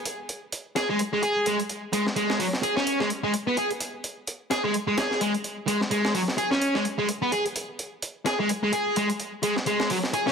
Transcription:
0.05 closed hi-hat medium
0.29 closed hi-hat medium
0.52 closed hi-hat medium
0.76 0.87 G#4 loud
0.76 snare soft
0.76 closed hi-hat medium
0.89 0.99 G#3 loud
0.99 closed hi-hat medium
1.13 1.21 G#3 medium
1.23 1.45 G#4 loud
1.23 closed hi-hat medium
1.46 1.57 G#3 medium
1.46 closed hi-hat medium
1.60 closed hi-hat soft
1.69 closed hi-hat medium
1.93 2.04 G#3 loud
1.93 closed hi-hat medium
2.06 snare soft
2.16 2.39 G#3 loud
2.16 closed hi-hat medium
2.30 snare medium
2.40 2.47 F#3 medium
2.40 open hi-hat medium
2.53 snare soft
2.63 2.75 G#4 loud
2.63 closed hi-hat medium
2.77 2.99 C#4 medium
2.77 snare soft
2.87 closed hi-hat medium
3.00 3.09 G#3 medium
3.00 snare soft
3.10 closed hi-hat medium
3.23 3.32 G#3 medium
3.34 closed hi-hat medium
3.47 3.56 B3 medium
3.57 3.68 G#4 medium
3.57 closed hi-hat medium
3.71 closed hi-hat soft
3.80 closed hi-hat medium
4.04 closed hi-hat medium
4.27 closed hi-hat medium
4.51 4.62 G#4 medium
4.51 snare soft
4.51 closed hi-hat medium
4.64 4.74 G#3 loud
4.74 closed hi-hat medium
4.87 4.96 G#3 medium
4.97 5.20 G#4 loud
4.97 snare loud
4.97 closed hi-hat medium
5.11 snare soft
5.21 5.32 G#3 medium
5.21 closed hi-hat medium
5.34 closed hi-hat soft
5.44 closed hi-hat medium
5.68 5.79 G#3 loud
5.68 closed hi-hat medium
5.81 snare soft
5.91 6.14 G#3 medium
5.91 closed hi-hat medium
6.05 snare medium
6.15 6.22 F#3 medium
6.15 open hi-hat medium
6.28 snare soft
6.38 6.50 G#4 medium
6.38 closed hi-hat medium
6.51 6.74 C#4 medium
6.51 snare soft
6.62 closed hi-hat medium
6.75 6.84 G#3 medium
6.75 snare soft
6.85 closed hi-hat medium
6.99 7.07 G#3 medium
7.09 closed hi-hat medium
7.22 7.31 B3 medium
7.32 7.43 G#4 medium
7.32 closed hi-hat medium
7.46 closed hi-hat soft
7.56 closed hi-hat medium
7.79 closed hi-hat medium
8.02 closed hi-hat medium
8.26 8.37 G#4 loud
8.26 snare soft
8.26 closed hi-hat medium
8.39 8.49 G#3 loud
8.49 closed hi-hat medium
8.63 8.71 G#3 medium
8.73 8.95 G#4 loud
8.73 closed hi-hat medium
8.96 9.08 G#3 medium
8.96 closed hi-hat medium
9.10 closed hi-hat soft
9.20 closed hi-hat medium
9.43 9.54 G#3 loud
9.43 closed hi-hat medium
9.56 snare soft
9.66 9.89 G#3 loud
9.66 closed hi-hat medium
9.80 snare medium
9.90 9.97 F#3 medium
9.90 open hi-hat medium
10.03 snare soft
10.14 10.25 G#4 loud
10.14 closed hi-hat medium
10.27 10.31 C#4 loud
10.27 snare soft

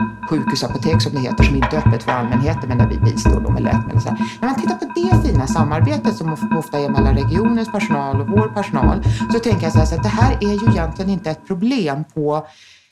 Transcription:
0.00 taiko high medium
0.00 high woodblock medium
0.23 high woodblock soft
0.38 taiko high soft
0.38 high woodblock soft
0.47 taiko high medium
0.47 high woodblock medium
0.69 taiko low-mid medium
0.69 taiko mid medium
0.69 high woodblock soft
0.84 taiko high soft
0.84 high woodblock soft
0.93 taiko low-mid loud
0.93 taiko mid medium
0.93 taiko high medium
0.93 high woodblock medium
1.16 high woodblock soft
1.30 taiko high soft
1.30 high woodblock soft
1.38 taiko loud
1.38 taiko low-mid loud
1.38 taiko mid medium
1.38 taiko high medium
1.38 high woodblock medium
1.53 taiko high soft
1.62 taiko rim medium
1.62 high woodblock soft
1.76 taiko high soft
1.76 high woodblock soft
1.86 taiko low-mid loud
1.86 taiko mid loud
1.86 taiko high medium
1.86 high woodblock medium
2.09 taiko rim medium
2.09 high woodblock soft
2.23 taiko high soft
2.23 high woodblock soft
2.32 taiko low-mid medium
2.32 taiko mid medium
2.32 taiko high medium
2.32 high woodblock soft
2.47 taiko low-mid medium
2.47 taiko mid medium
2.56 taiko low-mid medium
2.56 taiko mid medium
2.56 high woodblock soft
2.69 taiko low-mid medium
2.69 taiko mid medium
2.69 high woodblock soft
2.79 taiko medium
2.79 taiko low-mid medium
2.79 taiko mid loud
2.79 taiko high medium
2.79 high woodblock medium
3.02 taiko low-mid medium
3.02 taiko mid medium
3.02 high woodblock soft
3.16 taiko high medium
3.16 high woodblock soft
3.25 taiko loud
3.25 taiko low-mid loud
3.25 taiko mid loud
3.25 taiko high medium
3.25 high woodblock medium
3.40 taiko high medium
3.48 taiko low-mid medium
3.48 taiko mid loud
3.48 high woodblock soft
3.64 taiko high medium
3.64 high woodblock medium
3.72 taiko low-mid medium
3.72 taiko mid medium
3.72 taiko high medium
3.72 high woodblock medium
3.86 taiko low-mid medium
3.86 taiko mid medium
3.95 taiko low-mid medium
3.95 taiko mid medium
3.95 high woodblock soft
4.11 taiko high medium
4.11 high woodblock soft
4.20 taiko high medium
4.20 high woodblock soft
4.43 high woodblock soft
4.57 taiko high medium
4.57 high woodblock soft
4.66 taiko high medium
4.66 high woodblock medium
4.90 high woodblock soft
5.03 taiko high medium
5.03 high woodblock soft
5.12 taiko medium
5.12 taiko low-mid loud
5.12 taiko mid medium
5.12 taiko high medium
5.12 high woodblock medium
5.26 taiko high medium
5.35 taiko low-mid loud
5.35 taiko mid loud
5.35 high woodblock soft
5.49 taiko high medium
5.49 high woodblock soft
5.58 taiko low-mid medium
5.58 taiko mid medium
5.58 taiko high medium
5.58 high woodblock soft
5.72 taiko low-mid medium
5.72 taiko mid medium
5.81 taiko low-mid medium
5.81 taiko mid medium
5.81 high woodblock soft
5.96 taiko high medium
6.05 taiko high medium
6.05 high woodblock soft
6.28 high woodblock soft
6.42 taiko high medium
6.42 high woodblock soft
6.51 taiko high medium
6.51 high woodblock medium
6.75 high woodblock soft
6.89 taiko high medium
6.89 high woodblock soft
6.97 taiko medium
6.97 taiko low-mid medium
6.97 taiko mid medium
6.97 taiko high medium
6.97 high woodblock medium
7.11 taiko low-mid medium
7.11 taiko mid medium
7.11 taiko high medium
7.20 taiko low-mid medium
7.20 taiko mid medium
7.20 high woodblock soft
7.35 taiko low-mid medium
7.35 taiko mid medium
7.35 taiko high medium
7.35 high woodblock medium
7.45 taiko high medium
7.45 high woodblock medium
7.68 high woodblock soft
7.81 taiko high medium
7.81 high woodblock soft
7.90 taiko high medium
7.90 high woodblock medium
8.13 taiko low-mid medium
8.13 taiko mid medium
8.13 high woodblock soft
8.28 taiko high medium
8.28 high woodblock soft
8.36 taiko low-mid medium
8.36 taiko mid loud
8.36 taiko high medium
8.36 high woodblock medium
8.60 high woodblock soft
8.73 taiko high medium
8.73 high woodblock soft
8.82 taiko medium
8.82 taiko low-mid loud
8.82 taiko mid medium
8.82 taiko high medium
8.82 high woodblock medium
8.97 taiko high soft
9.05 taiko low-mid medium
9.05 taiko mid loud
9.20 taiko high medium
9.20 high woodblock medium
9.30 taiko high medium
9.30 high woodblock medium
9.51 taiko low-mid medium
9.51 taiko mid medium
9.51 high woodblock soft
9.66 taiko high medium
9.66 high woodblock soft
9.74 taiko medium
9.74 taiko low-mid medium
9.74 taiko mid medium
9.74 taiko high medium
9.74 high woodblock medium
9.98 taiko low-mid medium
9.98 taiko mid medium
9.98 high woodblock soft
10.12 taiko high medium
10.12 high woodblock soft
10.21 taiko medium
10.21 taiko low-mid medium
10.21 taiko mid medium
10.21 taiko high medium
10.21 high woodblock medium
10.45 high woodblock soft
10.58 high woodblock soft
10.67 taiko medium
10.67 taiko low-mid loud
10.67 taiko mid loud
10.67 taiko high medium
10.67 high woodblock medium

